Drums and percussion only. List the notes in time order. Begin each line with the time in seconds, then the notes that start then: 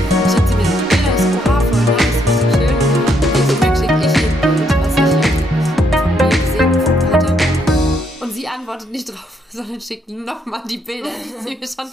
0.11 open hi-hat
0.25 closed hi-hat
0.37 kick, closed hi-hat
0.52 closed hi-hat
0.64 open hi-hat
0.79 closed hi-hat
0.92 kick, snare, clap, closed hi-hat
1.06 closed hi-hat
1.19 open hi-hat
1.33 closed hi-hat
1.46 kick, closed hi-hat
1.60 closed hi-hat
1.73 open hi-hat
1.87 closed hi-hat
2.00 kick, snare, clap, closed hi-hat
2.14 closed hi-hat
2.27 open hi-hat
2.41 closed hi-hat
2.54 kick, closed hi-hat
2.68 closed hi-hat
2.81 open hi-hat
2.95 closed hi-hat
3.08 kick, snare, clap, closed hi-hat
3.22 snare, closed hi-hat
3.35 snare, open hi-hat
3.49 snare, closed hi-hat
3.62 kick, closed hi-hat
3.76 closed hi-hat
4.03 closed hi-hat
4.16 kick, snare, clap, closed hi-hat
4.31 closed hi-hat
4.57 closed hi-hat
4.70 kick, closed hi-hat
4.84 closed hi-hat
5.11 closed hi-hat
5.24 kick, snare, clap, closed hi-hat
5.38 closed hi-hat
5.65 closed hi-hat
5.78 kick, closed hi-hat
5.93 closed hi-hat
6.19 closed hi-hat
6.32 kick, snare, clap, closed hi-hat
6.47 closed hi-hat
6.74 closed hi-hat
6.86 closed hi-hat
7.01 closed hi-hat
7.28 closed hi-hat
7.40 snare, clap, closed hi-hat
7.55 closed hi-hat
7.67 kick, crash